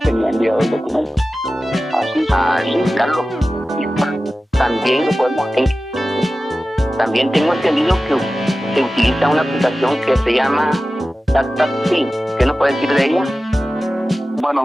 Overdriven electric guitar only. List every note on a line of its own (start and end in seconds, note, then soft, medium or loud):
1.20 1.32 A5 medium
1.34 1.48 C6 medium
1.48 1.60 A5 medium
1.62 1.76 E5 medium
1.76 1.90 D5 medium
1.90 2.02 E5 medium
2.03 2.16 D5 medium
2.18 2.32 A4 medium
2.32 2.58 G4 medium
2.60 3.40 G4 medium
4.57 4.82 A4 medium
4.85 4.97 C5 medium
4.99 5.92 G4 medium
5.97 7.04 A4 medium
7.37 7.64 A3 medium
7.37 7.63 F#4 medium
7.65 7.90 A3 medium
7.65 7.91 F#4 medium
7.94 8.18 A3 medium
7.94 8.20 F#4 medium
8.21 8.46 G3 medium
8.21 8.48 E4 medium
8.50 8.74 G3 medium
8.50 8.76 E4 medium
8.78 9.03 G3 medium
8.78 9.04 E4 medium
9.06 9.31 E3 medium
9.06 9.32 C#4 medium
9.34 9.59 E3 medium
9.34 9.60 C#4 medium
9.62 9.87 E3 medium
9.62 9.88 C#4 medium
9.90 10.98 A3 medium
11.59 12.67 A4 medium
12.72 12.97 E4 medium
13.00 13.26 C4 medium
13.28 14.40 A3 medium